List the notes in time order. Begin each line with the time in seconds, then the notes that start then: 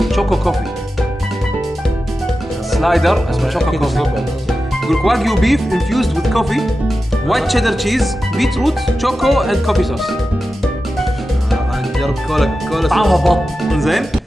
0.00 snare
0.10 G1 D4 G4 B4 D5, kick, closed hi-hat, cowbell
0.32 D4 G4 B4, cross-stick, closed hi-hat
0.44 G2 F#5, closed hi-hat
0.54 G5, kick, closed hi-hat, cowbell
0.65 D4 G4 B4, cross-stick
0.76 G1, closed hi-hat, cowbell
0.88 closed hi-hat
0.98 D4 G4 B4 G5, kick, cross-stick, closed hi-hat, cowbell
1.20 G2 B5, closed hi-hat
1.31 D4 G4 B4, cross-stick, closed hi-hat
1.41 B5, kick, closed hi-hat, cowbell
1.53 D2 D4 G4 A4
1.64 closed hi-hat
1.75 G5, closed hi-hat
1.85 E1 B3 E4 G4, kick, closed hi-hat, cowbell
2.07 B3 E4 G4, closed hi-hat
2.19 E2 F#5, closed hi-hat
2.29 kick, closed hi-hat, cowbell
2.41 B3 E4 G4, cross-stick
2.50 E1, closed hi-hat, cowbell
2.63 E5, closed hi-hat
2.72 B3 E4 A4, kick, cross-stick, closed hi-hat, cowbell
2.95 E2 E5, closed hi-hat
3.06 B3 E4 A4, cross-stick, closed hi-hat
3.16 kick, closed hi-hat, cowbell
3.28 B1 B3 E4 A4
3.39 cross-stick, closed hi-hat
3.50 closed hi-hat
3.61 C2 C4 E4 G4 D5, kick, closed hi-hat, cowbell
3.82 C4 E4 G4, cross-stick, closed hi-hat
3.95 C3 F#5, closed hi-hat
4.05 G5, kick, closed hi-hat, cowbell
4.16 C4 E4 G4, cross-stick
4.27 C2, closed hi-hat, cowbell
4.38 closed hi-hat
4.48 C4 E4 F#4 G5, kick, cross-stick, closed hi-hat, cowbell
4.71 C3 C6, closed hi-hat
4.82 C4 E4 A4, cross-stick, closed hi-hat
4.93 C6, kick, closed hi-hat, cowbell
5.04 C2 C4 E4 G4
5.15 closed hi-hat
5.27 B5, closed hi-hat
5.36 D2 A3 D4 F#4, kick, closed hi-hat, cowbell
5.58 A3 D4 F#4, closed hi-hat
5.70 D3 A5, closed hi-hat
5.80 kick, closed hi-hat, cowbell
5.91 A3 D4 F#4, cross-stick
6.03 D2, closed hi-hat, cowbell
6.15 G5, closed hi-hat
6.24 A3 D4 F#4, kick, cross-stick, closed hi-hat, cowbell
6.47 D3 A5, closed hi-hat
6.57 A3 D4 A4, cross-stick, closed hi-hat
6.68 kick, closed hi-hat, cowbell
6.79 A1 A3 D4 F#4
6.90 cross-stick, closed hi-hat
7.02 closed hi-hat
7.12 G1 B3 D4 G4 D5, kick, closed hi-hat, cowbell
7.34 B3 D4 G4, cross-stick, closed hi-hat
7.46 G2 F#5, closed hi-hat
7.56 G5, kick, closed hi-hat, cowbell
7.67 B3 D4 G4, cross-stick
7.78 G1, closed hi-hat, cowbell
7.89 closed hi-hat
8.00 B3 D4 G4 G5, kick, cross-stick, closed hi-hat, cowbell
8.22 G2 B5, closed hi-hat
8.33 B3 D4 G4, cross-stick, closed hi-hat
8.44 B5, kick, closed hi-hat, cowbell
8.56 C2 B3 D4 G4
8.66 closed hi-hat
8.77 G5, closed hi-hat
8.87 D#2 A#3 D#4 G4, kick, closed hi-hat, cowbell
9.09 A#3 D#4 G4, closed hi-hat
9.21 D#3 F5, closed hi-hat
9.31 kick, closed hi-hat, cowbell
9.43 A#3 D#4 A#4, cross-stick
9.54 D#2, closed hi-hat, cowbell
9.65 D#5, closed hi-hat
9.75 A#3 D#4 G4, kick, cross-stick, closed hi-hat, cowbell
9.97 D#3 D#5, closed hi-hat
10.09 A#3 D#4 G4, cross-stick, closed hi-hat
10.19 kick, closed hi-hat, cowbell
10.31 G2 A#3 D#4 G4
10.41 cross-stick, closed hi-hat
10.53 closed hi-hat
10.63 C2 C4 D#4 G4 D5, kick, closed hi-hat, cowbell
10.85 C4 D#4 G4, cross-stick, closed hi-hat
10.97 C3 F#5, closed hi-hat
11.07 kick, closed hi-hat, cowbell
11.18 C4 D#4 G4, cross-stick
11.29 C2, closed hi-hat, cowbell
11.41 closed hi-hat
11.50 C4 D#4 F#4 G5, kick, cross-stick, closed hi-hat, cowbell
11.73 C3 G5, closed hi-hat
11.84 C4 D#4 G4, cross-stick, closed hi-hat
11.94 B5, kick, closed hi-hat, cowbell
12.05 A1 C4 D#4 G4
12.16 A5, closed hi-hat
12.24 A5, closed hi-hat
12.33 A5
12.38 D2 A3 D4 F#4 A5, kick, closed hi-hat, cowbell
12.49 A5
12.56 A5
12.60 A3 D4 F#4 A5, closed hi-hat
12.70 D3 A5, closed hi-hat
12.77 A5
12.82 A5, kick, closed hi-hat, cowbell
12.92 A3 D4 A4 A5, cross-stick
13.01 A5, closed hi-hat
13.05 D2 A5, cowbell
13.16 A5, closed hi-hat
13.22 A5, cross-stick, closed hi-hat
13.26 A3 D4 F#4 A5, kick, cowbell
13.38 A5
13.46 D3 A5, closed hi-hat
13.54 A5
13.59 A3 D4 F#4 A5, cross-stick, closed hi-hat
13.68 A5, kick, closed hi-hat, cowbell
13.77 A5
13.81 A1 A3 D4 F#4
13.92 cross-stick, closed hi-hat
14.03 closed hi-hat
14.14 G1 B3 D4 G4, kick, crash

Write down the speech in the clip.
choco coffee. slider اسمه choco coffee. يقول لك wagyu beef infused with coffee white cheddar cheese beetroot choco and coffee sauce أنا مجرب كولا كولا طعمها. بط. زين؟